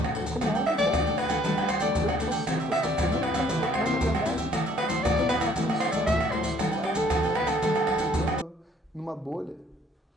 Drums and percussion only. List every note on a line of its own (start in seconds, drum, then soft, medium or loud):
0.04 pandeiro soft
0.04 tamborim medium
0.04 maracas soft
0.15 pandeiro medium
0.26 pandeiro medium
0.26 maracas medium
0.26 surdo soft
0.41 pandeiro medium
0.41 tamborim medium
0.41 maracas medium
0.41 surdo medium
0.56 pandeiro soft
0.56 maracas soft
0.67 pandeiro medium
0.67 tamborim medium
0.79 pandeiro medium
0.79 maracas medium
0.79 surdo soft
0.93 pandeiro medium
0.93 tamborim medium
0.93 maracas medium
0.93 surdo loud
1.07 pandeiro soft
1.07 maracas soft
1.18 pandeiro medium
1.18 tamborim medium
1.30 pandeiro medium
1.30 tamborim medium
1.30 maracas medium
1.30 surdo soft
1.44 pandeiro medium
1.44 maracas medium
1.44 surdo medium
1.58 pandeiro soft
1.58 tamborim medium
1.58 maracas soft
1.69 pandeiro medium
1.69 tamborim medium
1.69 maracas medium
1.69 surdo soft
1.80 pandeiro medium
1.80 maracas medium
1.80 surdo soft
1.95 pandeiro medium
1.95 maracas medium
1.95 surdo loud
2.09 pandeiro soft
2.09 tamborim medium
2.09 maracas soft
2.20 pandeiro medium
2.20 maracas medium
2.32 pandeiro medium
2.32 maracas medium
2.32 surdo soft
2.47 pandeiro medium
2.47 tamborim medium
2.47 maracas medium
2.47 surdo medium
2.61 pandeiro soft
2.61 maracas soft
2.72 pandeiro medium
2.72 tamborim medium
2.83 pandeiro medium
2.83 maracas medium
2.83 surdo soft
2.98 pandeiro medium
2.98 tamborim medium
2.98 maracas medium
2.98 surdo loud
3.12 pandeiro soft
3.12 maracas soft
3.23 pandeiro medium
3.23 tamborim medium
3.34 pandeiro medium
3.34 tamborim medium
3.34 maracas medium
3.34 surdo soft
3.49 pandeiro medium
3.49 maracas medium
3.49 surdo medium
3.63 pandeiro soft
3.63 tamborim medium
3.63 maracas soft
3.74 pandeiro medium
3.74 tamborim medium
3.74 surdo soft
3.86 pandeiro medium
3.86 maracas medium
3.86 surdo soft
4.01 pandeiro medium
4.01 maracas medium
4.01 surdo loud
4.15 pandeiro soft
4.15 tamborim medium
4.15 maracas soft
4.26 pandeiro medium
4.26 maracas medium
4.38 pandeiro medium
4.38 maracas medium
4.38 surdo soft
4.53 pandeiro medium
4.53 tamborim medium
4.53 maracas medium
4.53 surdo medium
4.66 pandeiro soft
4.66 maracas soft
4.78 pandeiro medium
4.78 tamborim medium
4.90 pandeiro medium
4.90 maracas medium
4.90 surdo soft
5.05 pandeiro medium
5.05 tamborim medium
5.05 maracas medium
5.05 surdo loud
5.18 pandeiro soft
5.18 maracas soft
5.29 pandeiro medium
5.29 tamborim medium
5.29 maracas medium
5.41 pandeiro medium
5.41 tamborim medium
5.41 maracas medium
5.41 surdo soft
5.56 pandeiro medium
5.56 maracas medium
5.56 surdo medium
5.70 pandeiro soft
5.70 tamborim medium
5.70 maracas soft
5.80 pandeiro medium
5.80 tamborim medium
5.80 maracas medium
5.92 pandeiro medium
5.92 maracas medium
5.92 surdo soft
6.07 pandeiro medium
6.07 maracas medium
6.07 surdo loud
6.21 pandeiro soft
6.21 tamborim medium
6.21 maracas soft
6.32 pandeiro medium
6.44 pandeiro medium
6.44 maracas medium
6.44 surdo soft
6.59 pandeiro medium
6.59 tamborim medium
6.59 maracas medium
6.59 surdo medium
6.73 pandeiro soft
6.73 maracas soft
6.84 pandeiro medium
6.84 tamborim medium
6.95 pandeiro medium
6.95 maracas medium
6.95 surdo soft
7.10 pandeiro medium
7.10 tamborim medium
7.10 maracas medium
7.10 surdo loud
7.24 pandeiro soft
7.24 maracas soft
7.35 pandeiro medium
7.35 tamborim medium
7.47 pandeiro medium
7.47 tamborim medium
7.47 maracas medium
7.47 surdo soft
7.62 pandeiro medium
7.62 maracas medium
7.62 surdo medium
7.76 pandeiro soft
7.76 tamborim medium
7.76 maracas soft
7.87 pandeiro medium
7.87 tamborim medium
7.87 surdo soft
7.98 pandeiro medium
7.98 maracas medium
7.98 surdo soft
8.14 pandeiro medium
8.14 maracas medium
8.14 surdo loud
8.28 pandeiro soft
8.28 tamborim medium
8.28 maracas soft
8.38 pandeiro medium
8.38 maracas medium